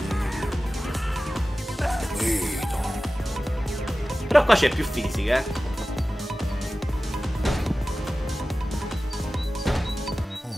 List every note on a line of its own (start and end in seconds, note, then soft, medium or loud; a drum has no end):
0.00 snare medium
0.00 swell medium
0.11 0.21 G#3 medium
0.11 10.24 D#4 medium
0.11 0.17 C5 loud
0.11 kick loud
0.11 closed hi-hat medium
0.11 impact medium
0.21 0.28 G#1 medium
0.21 0.29 C4 medium
0.21 0.28 D#4 medium
0.21 high woodblock soft
0.32 0.38 G#1 loud
0.32 0.42 A3 medium
0.32 0.38 D#4 medium
0.32 open hi-hat loud
0.42 0.49 G#1 loud
0.42 0.52 G#3 medium
0.42 0.49 G#4 loud
0.42 closed hi-hat medium
0.42 high woodblock medium
0.53 0.57 G#3 medium
0.53 0.59 D#4 medium
0.53 kick loud
0.53 snare loud
0.53 closed hi-hat medium
0.63 0.70 G#1 medium
0.63 0.73 F#3 medium
0.63 0.70 D#4 medium
0.63 high woodblock soft
0.70 10.24 G#5 loud
0.74 0.80 G#1 loud
0.74 0.78 C4 medium
0.74 0.80 G#4 medium
0.74 open hi-hat loud
0.78 10.24 G#4 medium
0.84 0.91 G#1 medium
0.84 0.92 C4 medium
0.84 0.90 D#4 medium
0.84 closed hi-hat medium
0.95 1.05 G#3 medium
0.95 1.01 D#4 medium
0.95 kick loud
0.95 closed hi-hat medium
0.95 high woodblock soft
1.05 1.12 G#1 medium
1.05 1.13 C4 medium
1.05 1.70 C5 loud
1.16 1.22 G#1 loud
1.16 1.23 F#3 medium
1.16 open hi-hat loud
1.16 high woodblock medium
1.26 1.33 G#1 medium
1.26 1.34 D#4 medium
1.26 snare soft
1.26 closed hi-hat medium
1.37 1.49 A3 medium
1.37 kick loud
1.37 snare loud
1.37 closed hi-hat medium
1.37 high woodblock soft
1.47 1.54 F#1 medium
1.47 1.55 G#3 medium
1.58 1.64 G#1 loud
1.58 1.62 C4 medium
1.58 open hi-hat loud
1.68 1.74 G#1 medium
1.68 1.76 C4 medium
1.68 closed hi-hat medium
1.68 high woodblock soft
1.79 1.86 A3 medium
1.79 1.85 C#5 medium
1.79 kick loud
1.79 closed hi-hat medium
1.89 1.95 G#1 medium
1.89 1.99 F#3 medium
1.89 1.95 D#4 medium
1.89 high woodblock medium
2.00 2.06 G#1 loud
2.00 2.07 G#3 medium
2.00 2.06 D#4 medium
2.00 open hi-hat loud
2.10 2.16 G#1 loud
2.10 2.15 G#3 medium
2.10 2.16 G#4 medium
2.10 snare soft
2.10 closed hi-hat medium
2.10 high woodblock soft
2.21 2.28 A3 medium
2.21 2.27 D#4 medium
2.21 kick loud
2.21 snare loud
2.21 closed hi-hat medium
2.31 2.37 G#1 medium
2.31 2.36 G#3 medium
2.31 2.37 D#4 medium
2.42 2.48 G#1 loud
2.42 2.49 G#3 medium
2.42 2.48 G#4 medium
2.42 open hi-hat loud
2.42 high woodblock soft
2.52 2.58 G#1 medium
2.52 2.59 C4 medium
2.52 2.58 D#4 medium
2.52 closed hi-hat medium
2.63 2.70 A3 medium
2.63 2.69 D#4 medium
2.63 kick loud
2.63 closed hi-hat medium
2.63 high woodblock medium
2.73 2.79 G#1 medium
2.73 2.83 G#3 medium
2.73 3.38 C#5 loud
2.84 2.90 G#1 loud
2.84 2.91 G#3 medium
2.84 open hi-hat loud
2.84 high woodblock soft
2.94 3.00 G#1 medium
2.94 2.99 G#3 medium
2.94 closed hi-hat medium
3.05 3.12 A3 medium
3.05 kick loud
3.05 snare loud
3.05 closed hi-hat medium
3.15 3.21 G#1 medium
3.15 3.27 G#3 medium
3.15 high woodblock soft
3.26 3.32 G#1 loud
3.26 3.36 A3 loud
3.26 open hi-hat loud
3.36 3.42 G#1 medium
3.36 3.40 G#3 medium
3.36 closed hi-hat medium
3.36 high woodblock medium
3.47 3.57 G#3 medium
3.47 3.53 D#5 loud
3.47 kick loud
3.47 closed hi-hat medium
3.57 3.63 G#1 medium
3.57 3.64 C4 medium
3.57 3.63 G#4 medium
3.57 high woodblock soft
3.68 3.74 G#1 loud
3.68 3.78 A3 medium
3.68 3.74 G#4 medium
3.68 open hi-hat loud
3.78 3.84 G#1 loud
3.78 3.88 G#3 medium
3.78 3.84 C5 medium
3.78 closed hi-hat medium
3.89 3.93 G#3 medium
3.89 3.95 G#4 medium
3.89 kick loud
3.89 snare loud
3.89 closed hi-hat medium
3.89 high woodblock soft
3.99 4.05 G#1 medium
3.99 4.09 F#3 medium
3.99 4.05 G#4 medium
4.10 4.16 G#1 loud
4.10 4.14 C4 medium
4.10 4.16 C5 medium
4.10 open hi-hat loud
4.10 high woodblock medium
4.20 4.26 G#1 medium
4.20 4.27 C4 medium
4.20 4.26 G#4 medium
4.20 closed hi-hat medium
4.31 4.41 G#3 medium
4.31 4.37 G#4 medium
4.31 kick loud
4.31 closed hi-hat medium
4.31 high woodblock soft
4.41 4.47 G#1 medium
4.41 4.48 C4 medium
4.41 5.06 D#5 loud
4.52 4.58 G#1 loud
4.52 4.59 F#3 medium
4.52 open hi-hat loud
4.62 4.68 G#1 medium
4.62 4.69 D#4 medium
4.62 snare soft
4.62 closed hi-hat medium
4.62 high woodblock soft
4.72 4.84 A3 medium
4.72 kick loud
4.72 snare loud
4.72 closed hi-hat medium
4.83 4.89 F#1 medium
4.83 4.90 G#3 medium
4.83 high woodblock medium
4.93 5.00 G#1 loud
4.93 4.98 C4 medium
4.93 open hi-hat loud
5.04 5.10 G#1 medium
5.04 5.11 C4 medium
5.04 closed hi-hat medium
5.04 high woodblock soft
5.14 5.22 A3 medium
5.14 5.21 C#5 loud
5.14 kick loud
5.14 closed hi-hat medium
5.25 5.31 G#1 medium
5.25 5.35 F#3 medium
5.25 5.31 D#4 medium
5.35 5.42 G#1 loud
5.35 5.43 G#3 medium
5.35 5.42 D#4 medium
5.35 open hi-hat loud
5.35 high woodblock soft
5.46 5.52 G#1 medium
5.46 5.50 G#3 medium
5.46 5.52 G#4 medium
5.46 snare soft
5.46 closed hi-hat medium
5.56 5.64 A3 medium
5.56 5.62 D#4 medium
5.56 kick loud
5.56 snare loud
5.56 closed hi-hat medium
5.56 high woodblock medium
5.67 5.73 G#1 medium
5.67 5.71 G#3 medium
5.67 5.73 D#4 medium
5.77 5.84 G#1 loud
5.77 5.85 G#3 medium
5.77 5.83 C5 medium
5.77 open hi-hat loud
5.77 high woodblock soft
5.88 5.94 G#1 loud
5.88 5.95 C4 medium
5.88 5.94 D#4 medium
5.88 closed hi-hat medium
5.98 6.06 A3 medium
5.98 6.04 D#4 medium
5.98 kick loud
5.98 closed hi-hat medium
6.09 6.15 G#2 medium
6.09 6.19 G#3 medium
6.09 6.74 D#5 loud
6.09 high woodblock soft
6.19 6.26 G#2 loud
6.19 6.27 G#3 medium
6.19 open hi-hat loud
6.30 6.36 A1 medium
6.30 6.34 G#3 medium
6.30 closed hi-hat medium
6.30 high woodblock medium
6.40 6.48 A3 medium
6.40 kick loud
6.40 snare loud
6.40 closed hi-hat medium
6.51 6.57 G#1 medium
6.51 6.63 G#3 medium
6.51 high woodblock soft
6.61 6.67 G#1 loud
6.61 6.71 A3 loud
6.61 open hi-hat loud
6.72 6.78 G#1 medium
6.72 6.76 G#3 medium
6.72 closed hi-hat medium
6.82 6.92 G#3 medium
6.82 6.88 C5 loud
6.82 kick loud
6.82 closed hi-hat medium
6.82 ride medium
6.93 6.99 G#1 medium
6.93 7.00 C4 medium
6.93 6.99 D#4 medium
6.93 high woodblock soft
7.03 7.09 G#1 loud
7.03 7.13 A3 medium
7.03 7.09 D#4 medium
7.03 open hi-hat loud
7.03 ride medium
7.14 7.20 G#1 loud
7.14 7.24 G#3 medium
7.14 7.20 G#4 loud
7.14 closed hi-hat medium
7.14 high woodblock medium
7.24 7.29 G#3 medium
7.24 7.30 D#4 medium
7.24 kick loud
7.24 snare loud
7.24 closed hi-hat medium
7.24 ride medium
7.35 7.41 G#1 medium
7.35 7.45 F#3 medium
7.35 7.41 D#4 medium
7.35 high woodblock soft
7.45 7.51 G#1 loud
7.45 7.50 C4 medium
7.45 7.51 G#4 medium
7.45 open hi-hat loud
7.45 ride medium
7.56 7.62 G#1 medium
7.56 7.63 C4 medium
7.56 7.62 D#4 medium
7.56 closed hi-hat medium
7.66 7.76 G#3 medium
7.66 7.72 D#4 medium
7.66 kick loud
7.66 closed hi-hat medium
7.66 ride medium
7.66 high woodblock soft
7.77 7.83 G#1 medium
7.77 7.84 C4 medium
7.77 8.42 C5 loud
7.87 7.93 G#1 loud
7.87 7.94 F#3 medium
7.87 open hi-hat loud
7.87 ride medium
7.87 high woodblock medium
7.98 8.04 G#1 loud
7.98 8.05 D#4 medium
7.98 snare soft
7.98 closed hi-hat medium
8.08 8.20 A3 medium
8.08 kick loud
8.08 snare loud
8.08 closed hi-hat medium
8.08 ride medium
8.08 high woodblock soft
8.19 8.25 F#1 medium
8.19 8.26 G#3 medium
8.29 8.35 G#1 loud
8.29 8.33 C4 medium
8.29 open hi-hat loud
8.29 ride medium
8.40 8.46 G#1 loud
8.40 8.47 C4 medium
8.40 closed hi-hat medium
8.40 high woodblock soft
8.50 8.57 A3 medium
8.50 8.56 C#5 loud
8.50 kick loud
8.50 closed hi-hat medium
8.50 ride medium
8.61 8.67 G#1 medium
8.61 8.71 F#3 medium
8.61 8.67 D#4 medium
8.61 high woodblock medium
8.71 8.77 G#1 loud
8.71 8.78 G#3 medium
8.71 8.77 D#4 medium
8.71 open hi-hat loud
8.71 ride medium
8.82 8.88 G#1 loud
8.82 8.86 G#3 medium
8.82 8.88 G#4 loud
8.82 snare soft
8.82 closed hi-hat medium
8.82 high woodblock soft
8.92 8.99 A3 medium
8.92 8.98 D#4 medium
8.92 kick loud
8.92 snare loud
8.92 closed hi-hat medium
8.92 ride medium
9.03 9.09 G#1 medium
9.03 9.07 G#3 medium
9.03 9.09 D#4 medium
9.13 9.19 G#1 loud
9.13 9.20 G#3 medium
9.13 9.19 G#4 medium
9.13 open hi-hat loud
9.13 ride medium
9.13 high woodblock soft
9.24 9.30 G#1 medium
9.24 9.31 C4 medium
9.24 9.30 D#4 medium
9.24 closed hi-hat medium
9.34 9.41 A3 medium
9.34 9.40 D#4 medium
9.34 kick loud
9.34 closed hi-hat medium
9.34 ride medium
9.34 high woodblock medium
9.45 9.51 G#1 medium
9.45 9.55 G#3 medium
9.45 10.10 C#5 loud
9.55 9.61 G#1 loud
9.55 9.62 G#3 medium
9.55 open hi-hat loud
9.55 ride medium
9.55 high woodblock soft
9.66 9.72 G#1 loud
9.66 9.70 G#3 medium
9.66 closed hi-hat medium
9.76 9.83 A3 medium
9.76 kick loud
9.76 snare loud
9.76 closed hi-hat medium
9.76 ride medium
9.87 9.93 G#1 medium
9.87 9.98 G#3 medium
9.87 high woodblock soft
9.97 10.03 G#1 loud
9.97 10.07 A3 loud
9.97 open hi-hat loud
9.97 ride medium
10.07 10.14 G#1 medium
10.07 10.12 G#3 medium
10.07 closed hi-hat medium
10.07 high woodblock medium
10.18 10.24 G#3 medium
10.18 10.24 D#5 medium
10.18 kick loud
10.18 closed hi-hat medium
10.18 ride medium